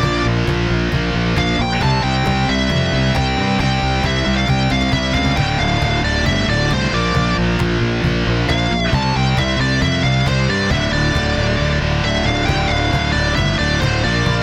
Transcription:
Already playing: A#2 F3 A#3 D5
0.03 A#1, cajon bass
0.25 A#1
0.47 A#1, cajon bass, cajon slap
0.70 A#1, cajon slap
0.92 A#1 A#2 F3 A#3, cajon bass
1.14 A#1 A#2 F3 A#3, cajon slap
1.36 A#1 A#2 F3 A#3 F5, cajon bass, cajon slap
1.59 A#1 G5, cajon slap
1.71 cajon slap
1.81 C2 C3 G3 C4 A5, cajon bass
2.03 C2 G5
2.26 C2, cajon bass, cajon slap
2.48 C2 E5, cajon slap
2.70 F2, cajon bass
2.93 C2 C3 G3 C4, cajon slap
3.15 C2 C3 G3 C4 G5, cajon bass, cajon slap
3.37 G2 C3 G3 C4, cajon slap
3.49 cajon slap
3.59 C2 C3 G3 C4 G5, cajon bass
3.82 C2, cajon slap
4.04 C2 E5, cajon bass, cajon slap
4.26 C2
4.37 F5
4.48 C2 G5, cajon bass, cajon slap
4.70 C2 C3 G3 C4 F5, cajon slap
4.81 cajon slap
4.92 C2 C3 G3 E5, cajon bass, cajon slap
4.96 C4
5.14 C#2 C3 G3 C4 F5, cajon bass
5.25 cajon bass
5.36 D1 D2 A2 D3 G5, cajon bass
5.59 D1 F5, cajon slap
5.82 D1, cajon bass, cajon slap
6.04 D1 D5
6.26 G1 E5, cajon bass
6.48 D1 D2 A2 D3 D5
6.70 C2 D2 A2 D3 C5, cajon bass, cajon slap
6.92 A#1 A#2 F3 A#3 D5, cajon slap
7.04 cajon slap
7.15 A#1, cajon bass
7.37 A#1, cajon slap
7.48 cajon slap
7.59 A#1, cajon bass, cajon slap
7.81 A#1, cajon slap
8.04 A#1 A#2 F3 A#3, cajon bass
8.26 A#1 A#2 F3 A#3, cajon slap
8.38 cajon slap
8.48 A#1 A#2 F3 A#3 F5, cajon bass, cajon slap
8.71 A#1, cajon slap
8.82 E5, cajon slap
8.93 C2 C3 G3 C4 A5, cajon bass
9.04 cajon slap
9.16 C2 G5, cajon slap
9.37 C2 E5, cajon bass, cajon slap
9.59 C2 D5, cajon slap
9.71 cajon slap
9.82 F2 E5, cajon bass
10.03 C2 C3 G3 C4 F5, cajon slap
10.25 C2 C3 G3 C4 C5, cajon bass, cajon slap
10.48 G2 C3 G3 C4 D5
10.60 cajon slap
10.70 D1 D2 A2 D3 E5, cajon bass
10.92 D1 D5, cajon slap
11.15 D1, cajon bass, cajon slap
11.37 D1, cajon slap
11.59 D1, cajon slap
11.82 D1 D2 A2 D3, cajon slap
11.94 cajon slap
12.04 D1 D2 A2 D3 E5, cajon slap
12.16 cajon slap
12.25 D1 D2 A2 D3 F5, cajon slap
12.45 D1 D2 A2 G5, cajon bass
12.51 D3
12.67 D1 F5, cajon slap
12.93 D1, cajon bass, cajon slap
13.12 D1 D5, cajon slap
13.27 cajon slap
13.35 G1 E5, cajon bass
13.59 D1 D2 A2 D3 D5, cajon slap
13.80 D1 D2 A2 C5, cajon bass, cajon slap
13.84 D3
14.04 A#1 A#2 F3 A#3 D5, cajon slap
14.26 A#1, cajon bass

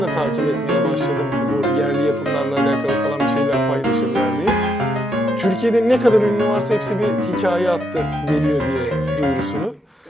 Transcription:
Already playing: A3
0.07 C#3 D#5
0.23 A#3
0.38 D#3 C4
0.54 A3
0.69 F3 A#3 C#5
0.85 D#3
1.00 C#3 F4
1.16 C3
1.32 A#2 C#4
1.48 G#2
1.63 G#2 F4 C5
1.94 C#5
2.26 C4 D#5
2.56 A#2 C#4 F5
2.73 D#5
2.88 G#2 D#4 C#5
3.04 D#5
3.20 A#2 C#4 F5
3.36 C#5
3.52 C3 C4 E5
3.84 G#2 A#3 F5
4.15 G2 G5
4.47 F2 G#3 G#5
4.63 G5
4.80 C3 F5
4.96 D#5
5.12 A#2 C#5
5.28 C5
5.43 A2 F5
5.91 A#2
6.08 C3 C5
6.23 A2
6.39 A#2 C#5
6.55 C3
6.71 C#3 D#5
6.86 C3
7.02 A#2 C#5
7.18 G#2
7.33 G2 B4
7.49 C5
7.66 D5
7.80 D#5
7.96 D2 F5
8.12 G5
8.27 D#2 D#5
8.44 C#5
8.60 F2 C5
8.76 A#4
8.91 D#2 C5
9.07 C#5
9.23 F2 F5
9.39 G2
9.55 G#2

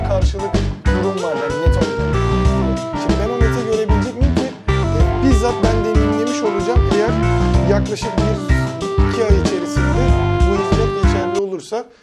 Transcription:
Already playing: G1
0.07 muted clean electric guitar stroke
0.21 muted clean electric guitar stroke, kick, closed hi-hat
0.39 F3 B3 E4 A4, muted picked electric bass stroke, closed hi-hat
0.53 G1, snare, closed hi-hat
0.71 muted clean electric guitar stroke
0.85 G2 F3 B3 E4 A4 B4, kick, closed hi-hat
1.02 G4, muted clean electric guitar stroke, closed hi-hat
1.17 A#4, muted clean electric guitar stroke, closed hi-hat
1.33 F3 B3 E4 A4, snare
1.49 B4, muted clean electric guitar stroke, muted picked electric bass stroke, closed hi-hat
1.66 G1, muted clean electric guitar stroke, kick
1.81 A#4, snare, closed hi-hat
1.98 D2, muted clean electric guitar stroke, snare
2.12 A#1 F3 B3 E4 G4 A4, open hi-hat
2.29 B1, muted clean electric guitar stroke, snare
2.44 C2 G3 D4 E4 A#4, kick, closed hi-hat
2.61 E4, muted clean electric guitar stroke
2.76 muted clean electric guitar stroke, closed hi-hat
2.93 G3 D4 E4 A#4, muted picked electric bass stroke, snare
3.09 C2 E4, snare, closed hi-hat
3.25 G4, muted clean electric guitar stroke
3.40 C3 G3 D4 E4 A#4, kick, open hi-hat
3.57 muted clean electric guitar stroke, snare, closed hi-hat
3.72 muted picked electric bass stroke, muted clean electric guitar stroke, closed hi-hat
3.89 G2 G3 D4 E4 A#4, kick, snare
4.04 muted clean electric guitar stroke, closed hi-hat
4.21 E2, muted clean electric guitar stroke, kick, snare
4.37 snare, closed hi-hat
4.53 muted clean electric guitar stroke
4.67 C2 G3 D4 E4 G4 A#4, open hi-hat
4.83 F#1 E4, muted clean electric guitar stroke
4.99 G1 F3 B3 E4 F4 A4, kick, closed hi-hat
5.17 muted clean electric guitar stroke
5.31 G4, muted clean electric guitar stroke, kick, closed hi-hat
5.48 F3 B3 E4 A4, muted picked electric bass stroke, snare, closed hi-hat
5.63 G1 F4, snare, closed hi-hat
5.81 muted clean electric guitar stroke
5.95 G2 F3 B3 D4 E4 A4, kick, closed hi-hat
6.12 muted clean electric guitar stroke, closed hi-hat
6.27 muted clean electric guitar stroke, closed hi-hat
6.44 F3 B3 E4 F4 A4, snare
6.59 muted picked electric bass stroke, muted clean electric guitar stroke, closed hi-hat
6.76 G1 G4, muted clean electric guitar stroke, kick
6.91 F4, snare, closed hi-hat
7.07 D2 F4, muted clean electric guitar stroke, snare
7.22 A#1 F3 B3 E4 A4, open hi-hat
7.39 B1, muted clean electric guitar stroke, snare
7.54 C2 G3 D4 E4 A#4, kick, closed hi-hat
7.71 muted clean electric guitar stroke
7.86 muted clean electric guitar stroke, closed hi-hat
8.02 G3 D4 E4 A#4, muted picked electric bass stroke, snare, closed hi-hat
8.18 C2 E4, snare, closed hi-hat
8.35 D4, muted clean electric guitar stroke
8.49 C3 G3 D4 E4 A#4, kick, closed hi-hat
8.66 muted clean electric guitar stroke, snare, closed hi-hat
8.81 G4, muted clean electric guitar stroke, muted picked electric bass stroke, closed hi-hat
8.98 G2 G3 D4 E4 A#4, kick, snare
9.13 G4, muted clean electric guitar stroke, closed hi-hat
9.28 E2 A#4, muted clean electric guitar stroke, kick, snare
9.45 D4, snare, closed hi-hat
9.62 muted clean electric guitar stroke
9.76 C2 G3 D4 E4 A#4, open hi-hat
9.93 F#1 F4, muted clean electric guitar stroke
10.08 G1 F3 B3 E4 A4, kick, closed hi-hat
10.39 muted clean electric guitar stroke, kick, closed hi-hat
10.56 F3 B3 E4 G4 A4, muted picked electric bass stroke, snare
10.72 G1, snare, closed hi-hat
10.88 muted clean electric guitar stroke
11.03 G2 F3 B3 E4 F4 A4, kick, closed hi-hat
11.20 muted clean electric guitar stroke
11.35 muted clean electric guitar stroke, closed hi-hat

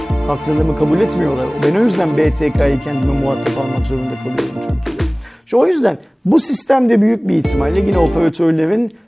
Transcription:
Already playing: D2 D3 A3 F4 A4
0.10 A3 D4 F4, kick
0.57 A3 D4 F4, kick
1.02 A3 D4 F4
1.63 cross-stick, snare
1.94 snare
2.11 A3 D4 F4
2.25 kick
2.55 A#2 A#3 D4 F4 F5, kick
3.03 A#3 D4 F4, kick
3.46 A#3 D4 F4, cross-stick, snare
3.78 kick
4.38 cross-stick, snare
4.56 A#3 D4 F4
4.69 kick
4.86 snare
5.00 kick, snare
7.44 D2 A3 D4 F4 A4, kick, closed hi-hat
7.75 closed hi-hat
7.92 A1 A3 D4 F4 G4, kick
8.06 closed hi-hat

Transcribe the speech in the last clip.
haklılığımı kabul etmiyorlar. Ben o yüzden BTK'yı kendime muhatap almak zorunda kalıyorum Türkiye'de. İşte o yüzden bu sistemde büyük bir ihtimalle yine operatörlerin